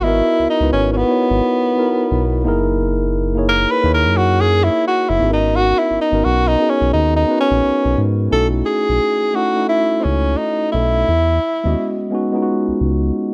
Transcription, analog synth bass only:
Already playing: G#1
0.39 C#2
0.60 C#2
0.73 G#1
1.30 G#1
2.11 B1
2.46 F#1
3.84 D#2
4.05 F#2
5.10 F#1
5.22 G#1
5.90 G#1
6.12 G#1
6.26 B1
6.81 B1
6.94 D#2
7.51 A#1
7.64 B1
7.85 B1
7.98 G#2
8.32 B1
8.89 B1
10.05 C#2
10.74 B1
11.08 E2
11.65 D#2
12.68 C#2
12.81 C#2

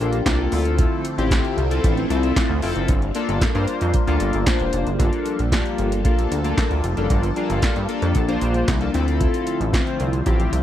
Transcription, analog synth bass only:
0.00 A#1
0.26 C2
0.52 D2
1.18 A1
1.57 C2
1.84 A1
2.10 C2
2.50 D2
2.63 F1
2.76 F#1
2.89 G1
3.29 G1
3.41 G2
3.55 G2
3.82 F2
4.08 D2
4.21 G1
4.34 G1
4.61 E1
4.74 F1
4.87 F#1
5.00 G1
5.40 A#1
5.79 G1
6.05 A#1
6.32 D2
6.71 D2
6.84 F1
6.97 F#1
7.10 G1
7.50 G1
7.62 G2
7.76 G2
8.02 F2
8.15 A#1
8.42 A#1
8.68 C2
8.95 D2
9.61 A1
10.00 C2
10.26 A1
10.53 C2

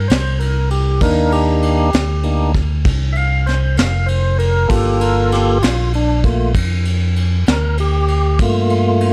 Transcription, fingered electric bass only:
0.10 C2
1.02 D#2
1.94 D2
2.85 C2
3.78 F1
4.70 G1
5.63 A#1
6.55 F2
7.48 D2
8.40 G2

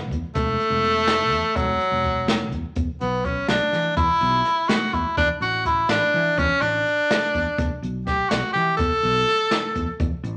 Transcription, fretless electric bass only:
Already playing: E1
0.12 E2
0.35 E1
0.70 E1
1.31 E2
1.56 E1
1.91 E1
2.52 E2
2.77 E2
3.01 B1
3.49 B1
3.73 E3
3.97 E2
4.21 B1
4.93 E2
5.17 E2
5.41 A1
5.89 A1
6.14 E3
6.37 E2
6.61 A1
7.35 E2
7.58 E2
7.82 B1
8.31 B1
8.55 E3
8.79 E2
9.03 B1
9.76 E2
10.00 E2
10.23 A1

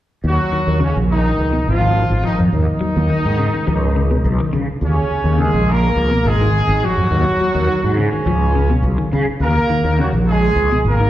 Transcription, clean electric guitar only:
0.52 D#3
0.80 C#3
1.53 B2
1.81 D#3
2.24 F3
2.81 F#3
3.10 D#3
3.39 C#3
3.54 D#3
3.67 F3
3.96 C#3
4.11 B2
4.40 D#3
4.53 C#3
5.39 C#3
6.11 B2
6.41 D#3
6.83 F3
7.41 F#3
7.69 D#3
7.98 C#3
8.13 D#3
8.27 F3
8.55 C#3
8.70 B2
8.98 D#3
9.13 C#3
9.70 D#3
9.99 C#3
10.72 B2
11.00 D#3

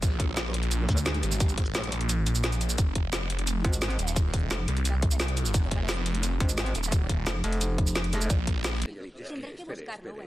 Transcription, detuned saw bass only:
0.02 A#1
0.89 D2
1.23 G#1
1.75 A#1
1.92 A#1
2.27 A#1
2.78 F1
3.99 D#1
4.68 C2
5.20 C2
5.54 F1
6.75 D#1
8.30 A#1

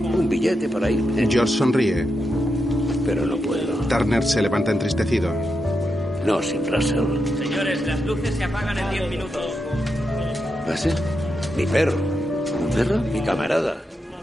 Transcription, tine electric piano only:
Already playing: A3 B3 E4 F4
0.81 A3 C#4 E4
0.87 G#4
1.19 A3 C#4 E4
1.24 G#4
2.30 C#4 D4 E4
2.35 A4
2.67 C#4 D4 E4
2.72 A4
3.43 B3 G#4
3.79 C#3 D3 A3 C#4 A4
4.17 G#4 E5
4.54 F#4 D5
4.90 D3 F#3 G#3 B3 E4 C#5
5.28 G#4 E5
5.65 F#4 D5
6.39 D4 B4
6.76 D3 A3 C#4 D4 B4
7.07 G#4
7.13 C#4 A4
7.50 C#4 A4
8.24 C#3 B3 G#4
9.35 F#4 D5
9.72 C#3 D3 A3
10.08 G#4 E5
10.45 A4 F#5
10.82 C#3 D3 F#3 G#3 F#4 D5
11.56 E4 C#5
11.93 D4 B4
12.30 F#4 D5
12.68 C#3 D3 A3
13.03 E4 C#5

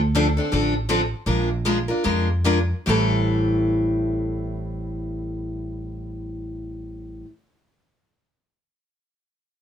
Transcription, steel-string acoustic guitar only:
0.15 D3 F3 C4 D4 A4
0.37 C4 D4 A4
0.52 D3 F3 C4 D4 A4
0.89 D3 F3 C4 D4 A4
1.26 F3 G#3 D4 F4 A#4
1.65 F3 G#3 D4 F4 A#4
1.88 D4 F4 A#4
2.04 F3 G#3 D4 F4 A#4
2.44 F3 G#3 D4 F4 A#4
2.86 A2 E3 G3 C4 E4 A4

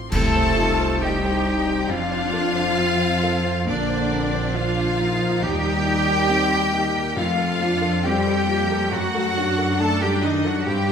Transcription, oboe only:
0.13 A4
1.02 G4
1.89 F4
3.70 D4
4.57 F4
5.43 G4
7.18 F4
8.06 G4
8.93 F#4
9.82 A4
10.03 G4
10.25 D#4
10.47 F#4
10.69 G4

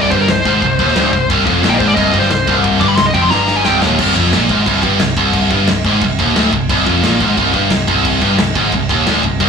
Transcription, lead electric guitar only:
0.02 D5
0.11 C5
0.21 A#4
0.30 C5
1.70 G5
1.74 D#5
1.79 C5
1.87 D5
1.95 D#5
2.19 C5
2.80 D6
2.88 B5
2.97 C6
3.06 D#5
3.14 G5
3.22 C6
3.30 A#5
3.56 G#5
3.66 G5

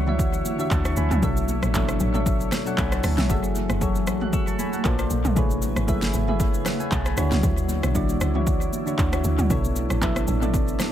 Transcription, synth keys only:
Already playing: D3 D4 F#4 C#5 E5 F#5
0.07 E3 D4 F#4 C#5 E5
0.58 D3 D4 F#4 C#5 E5
0.71 F#5 A5
0.85 A5 C#6
0.97 G#5 B5
1.11 F#5 A5
1.22 B2 F#3 D4 A4 C#5 E5
1.74 B2 F#3 D4 A4 C#5 E5
2.14 B2 F#3 D4 A4 C#5 E5
2.65 B2 F#3 D4 A4 C#5 F#5
2.78 G#5 B5
2.92 F#5 A5
3.18 C#5 E5
3.29 F#3 F#4 G#4 A4 E5
3.80 F#3 F#4 G#4 A4 C#5
4.21 F#6
4.33 C#6 E6
4.47 A5 C#6
4.59 G#5 B5
4.73 F#5 A5
4.84 A#3 F4 A4 C5 D5
4.98 A#3 F4 A4 C5 D5
5.35 A3 E4 G#4 B4 C#5
5.87 A3 E4 G#4 B4 E5
6.27 A3 E4 G#4 B4 E5
6.66 F#5
6.80 E5 G#5
6.92 F#5 A5
7.06 G#5 B5
7.17 D3 D4 E4 F#4 C#5
7.94 D3 D4 E4 F#4 D5
8.34 E3 D4 E4 F#4 C#5
8.86 D3 D4 E4 F#4 C#5
9.12 D3 D4 E4 F#4 C#5
9.49 B2 B3 D4 E4 A4 C#5
10.01 B2 B3 D4 E4 A4 E5
10.41 B2 B3 D4 E4 A4 D5

